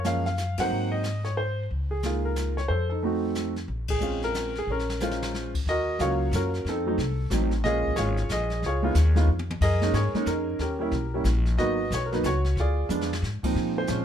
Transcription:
Already playing: F#2 A#4
0.05 F3 G#3 A#3 C#4 F5, snare, hi-hat pedal
0.26 F5, snare
0.38 snare, hi-hat pedal
0.58 G2 F#3 A#3 C4 D#4 C5 F#5, snare, ride
0.70 G#2, brush sweep
0.92 D#5
1.03 snare, hi-hat pedal
1.25 C#5, snare
1.37 C5
1.71 C#2, brush sweep
1.91 G#4
2.03 G#3 A#3 D#4 F4, snare, hi-hat pedal
2.25 A#4
2.36 snare, hi-hat pedal
2.57 C#5, snare
2.68 F2 A4 C5, brush sweep
2.89 D#4 A4
3.03 A3 C4 D#4 F#4
3.35 snare, hi-hat pedal
3.56 snare
3.68 A#1, brush sweep
3.88 G#4, kick, ride
4.00 G#3 C4 C#4 F4, hi-hat pedal
4.22 A#4, snare
4.34 snare, hi-hat pedal
4.55 G#4, snare
4.67 A#1 C#4
4.72 A#4
4.79 snare
4.90 snare
5.00 G#3 C#4 F4 C5, snare, hi-hat pedal
5.11 snare
5.22 snare
5.34 snare
5.54 kick, crash
5.65 D#2 D#5, brush sweep, snare
5.70 F#4 A#4
5.99 C#2 F#3 A#3 C#4 F4 F#4 C#5 F5, snare, hi-hat pedal
6.31 F#2 F#4 A#4, snare, hi-hat pedal
6.35 C#4
6.54 snare
6.65 F2 D#4, brush sweep, snare
6.69 C4 A4
6.86 F#3 A3 C4 D#4
6.98 C2, snare
7.30 A1 F#3 A3 C4 D#4, snare, hi-hat pedal
7.51 snare
7.64 A#1 G#3 A#3 C#4 F4 G#4 D#5, brush sweep, snare
7.84 kick
7.96 G#1 F4 G#4 C#5, snare, hi-hat pedal
8.17 snare
8.29 A#1 D#5, snare, hi-hat pedal
8.33 G#4
8.50 snare
8.62 C#2, brush sweep, snare
8.66 F4 G#4 C#5
8.82 G#3 B3 D#4 F4
8.95 D#2, snare, hi-hat pedal
9.15 G#3 B3 D#4 F4, snare
9.27 F2
9.39 high tom
9.50 high tom
9.61 F#2 G#4 A#4 D#5, brush sweep, kick, snare, crash
9.82 G#3 A#3 C#4 D#4, snare
9.93 G#2 G#4 A#4 C#5, snare, hi-hat pedal
10.14 G#3 A#3 C#4 D#4, muted upright bass stroke, snare
10.26 F2 C#4 D#4 A#4, snare, hi-hat pedal
10.59 D#2 C#4 G4 A#4, brush sweep, snare
10.79 G3 A#3 C#4 E4
10.92 B1, snare
11.14 G3 A#3 C#4 E4
11.24 A#1, snare, hi-hat pedal
11.46 snare
11.57 G#1 F#3 A#3 B3 D#4 F#4 B4 D#5, brush sweep, snare
11.91 B1 C#5, snare, hi-hat pedal
12.06 A#4
12.12 F#3 A#3 B3 D#4 B4, snare
12.23 C#2 F#4 C#5, snare, hi-hat pedal
12.44 snare
12.56 D2 F4, brush sweep, snare
12.60 G#4 D5
12.89 F2 F3 G#3 B3 D4, hi-hat pedal
13.01 snare
13.13 snare
13.22 G#2, snare
13.43 A#2 F3 G#3 C4 D#4, muted upright bass stroke, kick, crash
13.55 A#2, brush sweep, snare
13.78 C5
13.87 A#1 F3 G#3 C4 C#4, snare, hi-hat pedal

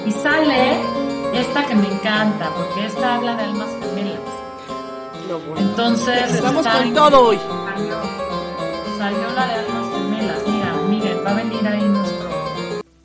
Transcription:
Already playing: C#4 A#4
0.15 C#3
0.30 G#4
0.45 C5
0.56 A#2 A#3 C#5
0.71 A#4
0.83 C5
0.95 C#3
1.10 A#4
1.24 C#5
1.34 E3 C4 C5
1.42 A#4
1.50 C5
1.75 G3 G#4
1.91 A#4
2.15 D#3 C4 D#5
2.43 C5
2.55 F3 C#5
2.71 C5
2.96 C#3 A#3 C#5
3.39 C#4
3.55 A#4
3.82 C3 C4 G#4
4.26 C4
4.69 C3 C4
5.14 E3
5.56 G#2 F4 C5
5.74 D#5
5.85 A#2 C#5
6.01 C5
6.13 C3 A#4
6.28 G#4
6.39 C#3 G4
6.67 D#3 F4
6.84 G#4
6.94 F3 A#4
7.12 G#4
7.23 E3 G4
7.49 F3
7.76 E3 G#4
7.91 C5
8.02 G3 A#4
8.19 C#5
8.30 F3 C5
8.58 E3 C#5
8.73 C5
8.85 G#3 C5
9.01 D#5
9.12 G3 C#5
9.29 C5
9.38 F3 A#4
9.55 G#4
9.66 A#2 G4
9.92 C#3 F4
10.19 C3 A#4
10.35 G#4
10.46 B2 D4 G4
10.73 D3
11.00 C3 A4
11.26 A#2 A#4
11.54 C5
11.80 C#5
11.95 C5
12.04 F3 C5
12.21 D#5
12.30 D#3 C#5
12.46 C5
12.55 F3 A#4
12.71 G#4

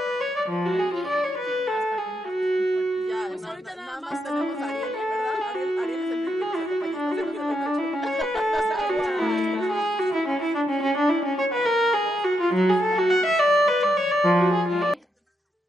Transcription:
Already playing: B4
0.21 C#5
0.36 D5
0.48 F3
0.65 F#4
0.79 G#4
0.93 F4
1.07 D5
1.24 C#5
1.38 B4
1.67 A4
1.98 G#4
2.28 F#4
4.11 C#4
4.26 D4
4.41 E4
4.56 C#4
4.69 C#5
4.83 B4
4.97 A4
5.41 G#4
5.54 F#4
5.83 E4
6.27 F#4
6.41 G#4
6.55 E4
6.68 F#4
6.83 E4
6.96 D4
7.11 F#4
7.23 E4
7.38 D4
7.51 C#4
7.66 D4
7.78 E4
7.93 C#4
8.06 C#5
8.21 B4
8.35 A4
8.77 G#4
8.90 F#4
9.18 A3 E4
9.61 F#4
9.72 G#4
9.99 F#4
10.14 E4
10.28 C#4
10.42 E4
10.55 D4
10.69 C#4
10.82 C#4
10.97 D4
11.09 E4
11.25 C#4
11.39 C#5
11.53 B4
11.65 A#4
11.94 G#4
12.24 F#4
12.40 F4
12.54 F#3
12.70 G#4
12.82 A4
12.99 F#4
13.10 F#5
13.26 E5
13.39 D5
13.68 B4
13.83 D5
13.97 C#5
14.11 D5
14.24 F3
14.39 F#4
14.53 G#4
14.68 F4
14.81 D5

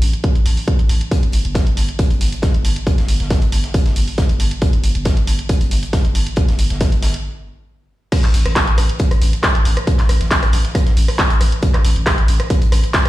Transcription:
0.02 A1, open hi-hat
0.13 closed hi-hat
0.24 kick, closed hi-hat
0.35 A1, closed hi-hat
0.46 A1, open hi-hat
0.57 open hi-hat
0.68 kick, closed hi-hat
0.79 A1, closed hi-hat
0.89 A1, open hi-hat
1.01 closed hi-hat
1.11 kick, closed hi-hat
1.23 G1, closed hi-hat
1.32 G1, closed hi-hat, open hi-hat
1.45 G1, closed hi-hat
1.55 kick, snare, closed hi-hat
1.67 G1, closed hi-hat
1.77 G1, closed hi-hat, open hi-hat
1.89 closed hi-hat
1.99 kick, closed hi-hat
2.10 G1, closed hi-hat
2.21 G1, closed hi-hat, open hi-hat
2.32 closed hi-hat
2.42 kick, snare, closed hi-hat
2.54 G1, closed hi-hat
2.65 G1, closed hi-hat, open hi-hat
2.76 closed hi-hat
2.87 kick, closed hi-hat
2.98 G1, snare, closed hi-hat
3.08 G1, closed hi-hat, open hi-hat
3.20 G1, snare, closed hi-hat
3.30 kick, snare, closed hi-hat
3.42 G1, closed hi-hat
3.52 G1, closed hi-hat, open hi-hat
3.64 snare, closed hi-hat
3.74 kick, closed hi-hat
3.86 G1, snare, closed hi-hat
3.96 G1, closed hi-hat, open hi-hat
4.08 open hi-hat
4.18 kick, snare, closed hi-hat
4.29 G1, closed hi-hat
4.40 G1, closed hi-hat, open hi-hat
4.51 closed hi-hat
4.62 kick, closed hi-hat
4.73 G1, closed hi-hat
4.84 G1, closed hi-hat, open hi-hat
4.95 G1, closed hi-hat
5.05 kick, snare, closed hi-hat
5.17 G1, closed hi-hat
5.27 G1, closed hi-hat, open hi-hat
5.39 closed hi-hat
5.49 kick, closed hi-hat
5.61 G1, closed hi-hat
5.71 G1, closed hi-hat, open hi-hat
5.83 closed hi-hat
5.93 kick, snare, closed hi-hat
6.05 G1, closed hi-hat
6.15 G1, closed hi-hat, open hi-hat
6.27 closed hi-hat
6.36 kick, closed hi-hat
6.48 G1, snare, closed hi-hat
6.59 G1, closed hi-hat, open hi-hat
6.70 G1, snare, closed hi-hat
6.81 kick, snare, closed hi-hat
6.92 G1, closed hi-hat
7.02 G1, snare, closed hi-hat, open hi-hat
7.14 closed hi-hat
8.12 kick, cross-stick, closed hi-hat, crash
8.24 A1, clap, closed hi-hat
8.34 A1, closed hi-hat, open hi-hat
8.46 A1, cross-stick, closed hi-hat
8.56 kick, snare, clap, closed hi-hat
8.67 A1, closed hi-hat
8.78 A1, cross-stick, closed hi-hat, open hi-hat
8.89 closed hi-hat
8.99 kick, closed hi-hat
9.11 A1, cross-stick, closed hi-hat
9.22 A1, closed hi-hat, open hi-hat
9.33 closed hi-hat
9.43 kick, cross-stick, snare, clap, closed hi-hat
9.55 A1, closed hi-hat
9.65 A1, closed hi-hat, open hi-hat
9.77 cross-stick, closed hi-hat
9.87 kick, closed hi-hat
9.98 A1, snare, clap, closed hi-hat
10.09 A1, cross-stick, closed hi-hat, open hi-hat
10.21 A1, snare, closed hi-hat
10.31 kick, snare, clap, closed hi-hat
10.43 A1, cross-stick, closed hi-hat
10.53 A1, closed hi-hat, open hi-hat
10.65 snare, closed hi-hat
10.75 kick, cross-stick, closed hi-hat
10.86 A1, snare, closed hi-hat
10.97 A1, closed hi-hat, open hi-hat
11.08 cross-stick, open hi-hat
11.19 kick, snare, clap, closed hi-hat
11.30 A1, closed hi-hat
11.40 A1, cross-stick, closed hi-hat, open hi-hat
11.52 closed hi-hat
11.62 kick, closed hi-hat
11.74 A1, cross-stick, clap, closed hi-hat
11.84 A1, closed hi-hat, open hi-hat
11.96 A1, closed hi-hat
12.06 kick, cross-stick, snare, clap, closed hi-hat
12.18 A1, closed hi-hat
12.28 A1, closed hi-hat, open hi-hat
12.40 cross-stick, closed hi-hat
12.50 kick, closed hi-hat
12.62 A1, closed hi-hat
12.72 A1, cross-stick, closed hi-hat, open hi-hat
12.84 closed hi-hat
12.94 kick, snare, clap, closed hi-hat

